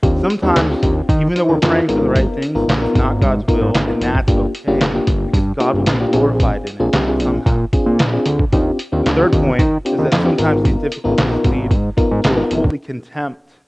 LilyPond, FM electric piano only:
\new Staff \with { instrumentName = "FM electric piano" } { \time 4/4 \key ees \major \tempo 4 = 113 << { r2 r8 <ees' c''>16 <d' bes'>8 f'8 r16 | r1 | r1 | r1 |
r1 | r1 | } \\ { <c' d' f' g'>8 r16 <c' d' f' g'>16 r16 <c' d' f' g'>8. r4. <ces' ees' f' bes'>8~ | <ces' ees' f' bes'>8 r16 <ces' ees' f' bes'>16 r16 <ces' ees' f' bes'>8. r8 <ces' ees' f' bes'>8 r16 <ces' ees' f' bes'>8 r16 | <bes d' f' g'>8 r16 <bes d' f' g'>16 r16 <bes d' f' g'>8. r8 <bes d' f' g'>8 r16 <bes d' f' g'>16 <c' d' f' aes'>8~ | <c' d' f' aes'>8 r16 <c' d' f' aes'>16 r16 <c' d' f' aes'>8. r8 <c' d' f' aes'>8 r16 <c' d' f' aes'>8 r16 |
<c' d' f' g'>8 r16 <c' d' f' g'>16 r16 <c' d' f' g'>8. r8 <c' d' f' g'>8 r16 <c' d' f' g'>16 <ces' ees' f' bes'>8~ | <ces' ees' f' bes'>8 r16 <ces' ees' f' bes'>16 r16 <ces' ees' f' bes'>8. r8 <ces' ees' f' bes'>8 r16 <ces' ees' f' bes'>8 r16 | } >> }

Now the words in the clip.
sometimes even though we're praying for the right things, it's not God's will, and that's okay because God will be glorified in it somehow. The third point is that sometimes these difficulties lead to a holy contempt